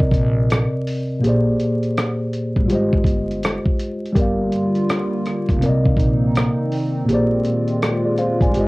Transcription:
0.00 1.18 C3 medium
0.00 1.19 C4 medium
0.00 1.20 A#4 medium
0.00 1.21 D5 medium
0.00 1.22 D#5 medium
0.00 kick medium
0.11 0.63 A#1 medium
0.11 kick medium
0.11 closed hi-hat medium
0.50 cross-stick loud
0.50 closed hi-hat medium
0.87 open hi-hat medium
1.20 2.64 A#2 medium
1.20 2.65 A#3 medium
1.20 2.66 G4 medium
1.24 1.54 A#1 loud
1.24 2.67 G#4 medium
1.24 2.68 C5 medium
1.24 closed hi-hat medium
1.29 2.69 D5 medium
1.60 closed hi-hat medium
1.83 closed hi-hat soft
1.98 cross-stick loud
1.98 closed hi-hat medium
2.33 closed hi-hat medium
2.56 2.67 G#1 medium
2.56 kick medium
2.66 2.76 G3 medium
2.66 4.12 F4 medium
2.70 3.01 G#1 medium
2.70 4.14 G#3 medium
2.70 4.13 G4 medium
2.70 4.14 C5 medium
2.70 closed hi-hat medium
2.75 4.16 D#5 medium
2.93 kick medium
3.04 3.56 G1 medium
3.04 kick medium
3.04 closed hi-hat medium
3.31 closed hi-hat soft
3.43 cross-stick loud
3.43 closed hi-hat medium
3.65 kick medium
3.79 closed hi-hat medium
4.06 closed hi-hat soft
4.12 4.47 G1 medium
4.12 5.60 D3 medium
4.12 5.57 G3 medium
4.12 5.60 G3 medium
4.12 7.05 A#3 medium
4.12 5.60 F4 loud
4.12 5.59 G4 medium
4.12 kick loud
4.12 closed hi-hat medium
4.17 5.59 A#4 medium
4.17 5.61 D5 medium
4.22 5.62 F5 medium
4.52 closed hi-hat medium
4.75 closed hi-hat soft
4.89 cross-stick loud
4.89 closed hi-hat medium
5.26 cross-stick soft
5.26 closed hi-hat medium
5.49 5.64 F1 medium
5.49 kick medium
5.49 closed hi-hat soft
5.58 7.03 C3 medium
5.58 8.51 D#3 medium
5.58 8.51 C4 medium
5.58 7.05 C4 medium
5.58 7.06 D#4 medium
5.58 closed hi-hat medium
5.63 5.93 C2 medium
5.63 7.06 A#4 medium
5.63 7.07 D5 medium
5.68 7.09 D#5 medium
5.85 kick medium
5.97 6.48 A#1 medium
5.97 kick medium
5.97 closed hi-hat medium
6.35 cross-stick loud
6.35 closed hi-hat medium
6.72 open hi-hat medium
7.05 7.39 A#1 medium
7.05 8.50 A#2 medium
7.05 8.67 G#3 medium
7.05 8.51 A#3 medium
7.05 8.67 F4 medium
7.05 7.80 G4 medium
7.09 7.81 G#4 medium
7.09 7.82 C5 medium
7.09 closed hi-hat medium
7.14 7.83 D5 medium
7.45 closed hi-hat medium
7.68 closed hi-hat soft
7.82 cross-stick medium
7.82 closed hi-hat medium
8.05 8.18 G#4 medium
8.05 8.18 D5 medium
8.18 8.41 C5 medium
8.18 8.40 F5 medium
8.18 closed hi-hat medium
8.41 8.52 G#1 medium
8.41 8.67 D5 soft
8.41 8.67 G#5 medium
8.41 kick medium
8.41 closed hi-hat soft
8.51 8.67 F3 medium
8.51 8.67 G#3 medium
8.51 8.67 D#4 medium
8.51 8.67 F4 medium
8.51 closed hi-hat medium
8.55 8.67 G#1 medium
8.55 8.67 G4 medium
8.55 8.67 C5 medium
8.60 8.67 D#5 medium

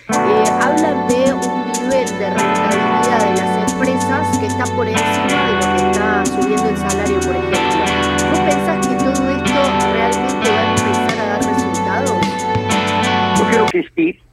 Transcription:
0.09 2.33 A3 medium
0.09 2.34 B3 medium
0.09 5.25 A4 medium
0.09 shaker soft
0.13 5.25 G2 medium
0.13 5.25 F#3 medium
0.13 5.25 B3 medium
0.13 2.35 D4 medium
0.13 2.36 F#4 medium
0.46 shaker medium
0.61 shaker soft
0.78 shaker soft
1.09 high conga medium
1.09 shaker medium
1.26 high conga medium
1.26 shaker soft
1.42 shaker soft
1.74 shaker medium
1.90 high conga soft
1.90 shaker soft
2.07 shaker soft
2.36 2.66 A3 medium
2.36 2.67 B3 medium
2.36 2.67 D4 medium
2.36 2.68 A4 medium
2.36 shaker medium
2.55 shaker soft
2.67 4.91 A3 medium
2.67 4.92 B3 medium
2.67 shaker soft
2.72 4.93 D4 medium
2.72 4.94 F#4 medium
3.03 shaker medium
3.20 shaker soft
3.36 shaker soft
3.67 high conga medium
3.67 shaker medium
3.83 high conga medium
3.83 shaker soft
4.01 shaker soft
4.33 high conga medium
4.33 shaker medium
4.50 shaker soft
4.66 shaker soft
4.94 5.24 A3 medium
4.94 5.24 B3 medium
4.94 5.25 D4 medium
4.94 5.26 A4 medium
4.94 shaker medium
5.14 shaker soft
5.25 7.49 G3 medium
5.25 7.50 B3 medium
5.25 shaker soft
5.30 10.41 E2 medium
5.30 10.41 D3 medium
5.30 10.42 G3 medium
5.30 7.51 D4 medium
5.30 10.41 F#4 medium
5.30 7.53 F#4 medium
5.62 shaker medium
5.78 shaker soft
5.94 shaker soft
6.26 high conga medium
6.26 shaker medium
6.42 high conga medium
6.42 shaker soft
6.57 shaker soft
6.90 shaker medium
7.06 high conga medium
7.06 shaker soft
7.22 shaker soft
7.53 7.82 G3 medium
7.53 7.83 B3 medium
7.53 7.83 D4 medium
7.53 7.84 A4 medium
7.53 shaker medium
7.71 shaker soft
7.84 9.43 G3 medium
7.84 9.44 B3 medium
7.84 shaker soft
7.88 9.46 D4 medium
7.88 9.47 F#4 medium
8.03 shaker soft
8.19 shaker medium
8.35 shaker soft
8.51 shaker soft
8.83 high conga medium
8.83 shaker medium
8.99 high conga medium
8.99 shaker soft
9.15 shaker soft
9.45 10.40 G3 medium
9.45 10.41 B3 medium
9.45 high conga medium
9.45 shaker medium
9.49 10.42 D4 medium
9.49 10.43 A4 medium
9.64 shaker soft
9.80 shaker soft
10.12 shaker medium
10.29 shaker soft
10.42 13.71 G2 medium
10.42 13.71 F#3 medium
10.42 12.65 A3 medium
10.42 13.71 B3 medium
10.42 12.67 B3 medium
10.42 13.71 A4 medium
10.42 shaker soft
10.46 12.68 D4 medium
10.46 12.69 F#4 medium
10.77 mid tom medium
10.77 shaker medium
10.94 shaker soft
11.09 cross-stick medium
11.09 shaker soft
11.40 high conga medium
11.40 shaker medium
11.57 high conga medium
11.57 shaker soft
11.75 shaker soft
12.07 shaker medium
12.21 cross-stick medium
12.21 high conga soft
12.21 low conga medium
12.21 shaker soft
12.39 shaker soft
12.55 mid tom medium
12.69 12.99 A3 medium
12.69 12.99 B3 medium
12.69 13.00 D4 medium
12.69 13.00 A4 medium
12.69 low conga medium
12.69 shaker medium
12.88 shaker soft
13.00 13.71 A3 medium
13.00 13.71 B3 medium
13.00 shaker soft
13.04 13.71 D4 medium
13.04 13.71 F#4 medium
13.36 low conga medium
13.36 shaker medium
13.52 shaker soft

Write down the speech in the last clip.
eh, hablan de un nivel de rentabilidad de las empresas que está por encima de lo que está subiendo el salario, por ejemplo. ¿Vos pensás que todo esto realmente va a empezar a dar resultados? Yo creo que sí.